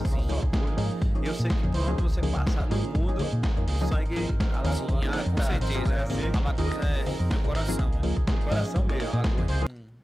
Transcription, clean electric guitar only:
X:1
M:4/4
L:1/16
Q:"Swing 16ths" 1/4=124
K:Dblyd
V:1 name="Clean electric guitar"
[F,B,EA]3 [B,EA] [F,B,EA]2 [F,B,EA]3 [B,EA]3 [F,B,EA] [B,EA] [F,B,EA] [B,EA] | [F,B,EA] [B,EA]2 [B,EA] [F,B,A]2 [F,B,EA]3 [B,EA]3 [F,B,EA] [B,EA] [F,B,EA] [B,EA] | [F,CEB] [CEB]2 [CEB] [F,CEB]2 [F,CEB]3 [CEB]3 [F,CEB] [CEB] [F,CEB] [CEB] | [CE] [CEB]2 [CEB] [F,C]2 [F,CEB]3 [CEB]2 [CEB] [F,CEB] [CEB] [F,CEB] [CEB] |
[F,B,EA]3 [B,EA] [F,B,EA]2 [F,B,EA]3 [B,EA]2 [B,EA] [F,B,] [B,EA] [F,B,EA] [B,EA] |]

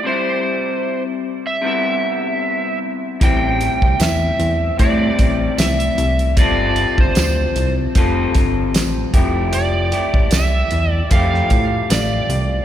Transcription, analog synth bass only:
X:1
M:4/4
L:1/16
Q:"Swing 16ths" 1/4=76
K:C
V:1 name="Analog synth bass" clef=bass
z16 | A,,,3 C,, E,,2 E,,2 A,,2 A,,,2 C,,2 C,,2 | G,,,3 G,,, D,,2 C,,2 F,,,2 G,,,2 A,,,2 F,,,2- | F,,,3 A,,, C,,2 E,,2 F,,2 A,,2 A,,,2 C,,2 |]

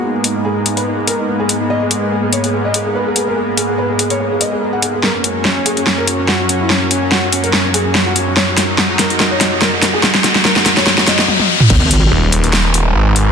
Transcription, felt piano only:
X:1
M:4/4
L:1/16
Q:"Swing 16ths" 1/4=144
K:G#m
V:1 name="Felt piano"
D z D D G D D B D D A D D G D D | d G G z G G c G G d G G B G G A | G z G G B G G c G G d G G f G G | A C C z C C G C C A C C F C C E |
C z C C F C C A C C G C C F C C | c F F z F F A F F c F F A F F G | F z F F A F F c F F d F z4 | z16 |]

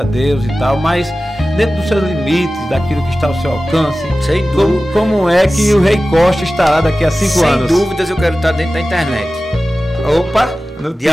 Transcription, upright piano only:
X:1
M:6/8
L:1/8
Q:3/8=44
K:Ab
V:1 name="Upright piano"
A, E c E A, E | F, C E A E A | D, A, F A d A | E, B, G B G B |]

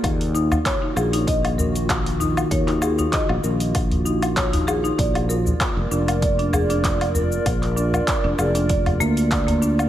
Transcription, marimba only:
X:1
M:4/4
L:1/16
Q:"Swing 16ths" 1/4=97
K:Ebm
V:1 name="Marimba"
z2 E z d E A E e z B4 E z | d E A E e z B4 E z d E A E | =d z B4 =D z d D A D d z B2- | B2 =D z =d D A D d z B, z d B, D z |]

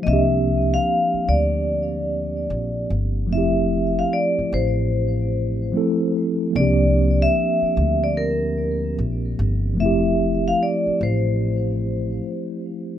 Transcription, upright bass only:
X:1
M:4/4
L:1/8
Q:"Swing 16ths" 1/4=74
K:F
V:1 name="Upright bass" clef=bass
C,,2 z D,,3 B,,, G,,, | F,,,2 z A,,,3 z2 | C,,2 z D,,3 B,,, G,,, | F,,,2 z A,,,3 z2 |]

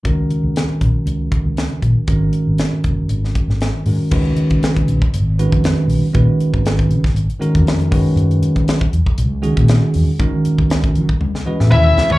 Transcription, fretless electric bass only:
X:1
M:4/4
L:1/16
Q:"Swing 16ths" 1/4=118
K:Gb
V:1 name="Fretless electric bass" clef=bass
D,,2 z D,, z2 C,, z D,,2 z D,,2 z B,,, z | A,,,2 z A,,, z2 G,,, z A,,,2 z A,,,2 z A,, z | D,,2 z D,3 C,, z A,,,3 F,,2 z C,, z | B,, z2 A,,,3 D, z A,,, z2 F,,3 G,, z |
G,,2 z G,3 _F,, z D,,3 B,,2 z F,, z | E, z2 D,,3 G, z D,, z2 B,, E,,2 D,,2 |]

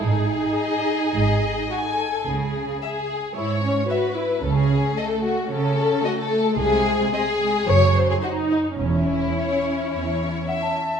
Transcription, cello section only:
X:1
M:4/4
L:1/8
Q:1/4=109
K:C#m
V:1 name="Cello section" clef=bass
G,,2 z2 G,,2 z2 | C,2 z2 G,,2 z2 | C,2 z2 C,2 z2 | ^B,,2 z2 F,,2 z2 |
E,,2 z2 E,,2 z2 |]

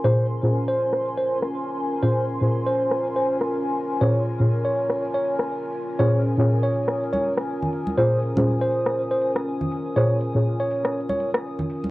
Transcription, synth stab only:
X:1
M:4/4
L:1/16
Q:"Swing 16ths" 1/4=121
K:Bbm
V:1 name="Synth stab"
[B,,DFAc]3 [B,,DFAc]12- [B,,DFAc] | [B,,DFAc]3 [B,,DFAc]12- [B,,DFAc] | [B,,DFAc]3 [B,,DFAd]12- [B,,DFAd] | [B,,DFAc]3 [B,,DFAd]12- [B,,DFAd] |
[B,,DFAc]3 [B,,DFAc]12- [B,,DFAc] | [B,,DFAc]3 [B,,DFAd]12- [B,,DFAd] |]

